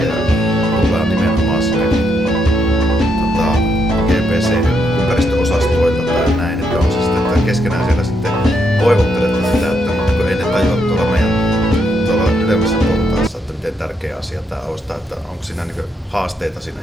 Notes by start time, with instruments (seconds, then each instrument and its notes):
0.01 lead electric guitar C5
0.08 clean electric guitar E2 B2, horn section D4 E4 G#4, honky-tonk piano G#4 D5, lead electric guitar C#5, muted upright bass stroke
0.17 honky-tonk piano F#4 G#4 D5
0.27 clean electric guitar A2 E3, upright bass A2, horn section C#4 G4 A4, kick, snare, closed hi-hat
0.63 honky-tonk piano B4 C#5, snare, closed hi-hat
0.72 honky-tonk piano G4 B4 C#5
0.82 upright bass G2, clean electric guitar A2 F#3, kick, snare, closed hi-hat
1.17 clean electric guitar A2 E3, honky-tonk piano B4 C#5, snare, closed hi-hat
1.27 honky-tonk piano G4 B4 C#5
1.37 upright bass F#2, clean electric guitar A2 E3, lead electric guitar C#5, kick, snare, closed hi-hat
1.71 horn section C#4 G4 A4, honky-tonk piano B4 C#5, lead electric guitar B4, snare, closed hi-hat
1.80 honky-tonk piano G4 B4 C#5
1.91 upright bass E2, clean electric guitar A2 F#3, kick, snare, closed hi-hat
2.25 clean electric guitar A2 E3, horn section C#4 G4 A4, honky-tonk piano B4 C#5, lead electric guitar C#5, snare, closed hi-hat
2.34 honky-tonk piano G4 B4 C#5
2.45 upright bass C#2, clean electric guitar A2 E3, horn section C#4 G4 A4, lead electric guitar C#5, kick, snare, closed hi-hat
2.80 honky-tonk piano B4 C#5, lead electric guitar C#5, snare, closed hi-hat
2.89 honky-tonk piano G4 B4 C#5
2.99 upright bass F#1, clean electric guitar A2 F#3, lead electric guitar A5, kick, snare, closed hi-hat
3.35 clean electric guitar A2 E3, honky-tonk piano B4 C#5, snare, closed hi-hat
3.44 honky-tonk piano G4 B4 C#5
3.54 upright bass G1, clean electric guitar A2 E3, lead electric guitar G5, kick, snare, closed hi-hat
3.89 horn section C#4 G4 A4, honky-tonk piano B4 C#5, lead electric guitar E5, snare, closed hi-hat
3.98 honky-tonk piano G4 B4 C#5
4.08 upright bass A1, clean electric guitar A2 F#3, lead electric guitar C#5, kick, snare, closed hi-hat
4.43 clean electric guitar A2 E3, horn section C#4 G4 A4, honky-tonk piano B4 E5, lead electric guitar C#5, snare, closed hi-hat
4.54 honky-tonk piano G4 B4 C#5
4.62 upright bass B1, clean electric guitar E2 B2, horn section D4 E4 G#4, lead electric guitar B4, kick, snare, closed hi-hat
4.98 honky-tonk piano G#4 D5, snare, closed hi-hat
5.08 honky-tonk piano F#4 G#4 D5
5.17 upright bass C#2, clean electric guitar E2 C#3, kick, snare, closed hi-hat
5.51 clean electric guitar E2 B2, honky-tonk piano G#4 D5, snare, closed hi-hat
5.61 honky-tonk piano F#4 G#4 B4
5.72 upright bass D2, clean electric guitar E2 B2, kick, snare, closed hi-hat
6.07 horn section D4 E4 G#4, honky-tonk piano G#4 D5, snare, closed hi-hat
6.16 honky-tonk piano F#4 G#4 E5
6.26 upright bass E2, clean electric guitar E2 C#3, kick, snare, closed hi-hat
6.61 clean electric guitar E2 B2, horn section D4 E4 G#4, honky-tonk piano G#4 D5, snare, closed hi-hat
6.71 honky-tonk piano F#4 G#4 D5
6.81 upright bass F#2, clean electric guitar B2 F#3, horn section B3 D#4 A4, kick, snare, closed hi-hat
7.16 honky-tonk piano A4 C#5, snare, closed hi-hat
7.25 honky-tonk piano D#4 A4 C#5
7.35 upright bass B2, clean electric guitar B2 G#3, kick, snare, closed hi-hat
7.70 clean electric guitar B2 F#3, honky-tonk piano A4 C#5, snare, closed hi-hat
7.80 honky-tonk piano D#4 A4 C#5
7.90 upright bass A2, clean electric guitar B2 F#3, kick, snare, closed hi-hat
8.24 horn section B3 D#4 A4, honky-tonk piano A4 B4, snare, closed hi-hat
8.34 honky-tonk piano D#4 A4 C#5
8.44 upright bass G#2, clean electric guitar B2 G#3, lead electric guitar D5, kick, snare, closed hi-hat
8.78 clean electric guitar B2 F#3, horn section B3 D#4 A4, honky-tonk piano A4 C#5, lead electric guitar B4, snare, closed hi-hat
8.88 honky-tonk piano D#4 A4 C#5
8.98 upright bass F#2, clean electric guitar B2 F#3, horn section B3 D#4 A4, kick, snare, closed hi-hat
9.33 honky-tonk piano A4 C#5, snare, closed hi-hat
9.43 honky-tonk piano D#4 A4 D#5
9.53 upright bass E2, clean electric guitar B2 G#3, kick, snare, closed hi-hat
9.88 clean electric guitar B2 F#3, honky-tonk piano A4 D#5, snare, closed hi-hat
9.98 honky-tonk piano D#4 A4 C#5
10.08 upright bass D#2, clean electric guitar B2 F#3, lead electric guitar B4, kick, snare, closed hi-hat
10.43 horn section B3 D#4 D#5, honky-tonk piano A4 C#5, lead electric guitar A#4, snare, closed hi-hat
10.52 honky-tonk piano D#4 A4 C#5
10.62 upright bass B1, clean electric guitar B2 G#3, kick, snare, closed hi-hat
10.97 clean electric guitar B2 F#3, horn section B3 D#4 A4, honky-tonk piano A4 C#5, lead electric guitar B4, snare, closed hi-hat
11.07 honky-tonk piano D#4 A4 C#5
11.16 upright bass A1, clean electric guitar A2 E3, horn section C#4 G4 A4, lead electric guitar C#5, kick, snare, closed hi-hat
11.52 honky-tonk piano G4 B4, snare, closed hi-hat
11.62 honky-tonk piano C#4 G4 B4
11.71 upright bass G1, clean electric guitar A2 F#3, lead electric guitar B4, kick, snare, closed hi-hat
12.07 clean electric guitar A2 E3, honky-tonk piano G4 B4, muted upright bass stroke, snare, closed hi-hat
12.17 honky-tonk piano C#4 G4 B4
12.26 upright bass F#1, clean electric guitar A2 E3, lead electric guitar A4, kick, snare, closed hi-hat
12.61 horn section C#4 G4 B4, honky-tonk piano G4 B4, lead electric guitar B4, snare, closed hi-hat
12.71 honky-tonk piano C#4 G4 B4
12.80 upright bass F1, clean electric guitar A2 F#3, lead electric guitar A4, kick, snare, closed hi-hat
13.16 clean electric guitar A2 E3, horn section C#4 G4 A4, lead electric guitar E4, honky-tonk piano G4 B4, snare, closed hi-hat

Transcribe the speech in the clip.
ja tullaan nimenomaan sinne tota, GPC ympäristöosastoilta tai näin, että onko se sitten, että keskenään siellä sitten voivotteletta sitä, että mutta kun ei ne tajua tuolla meidän tuolla ylemmässä portaassa, että miten tärkeä asia tämä tai että onko siinä niin haasteita siinä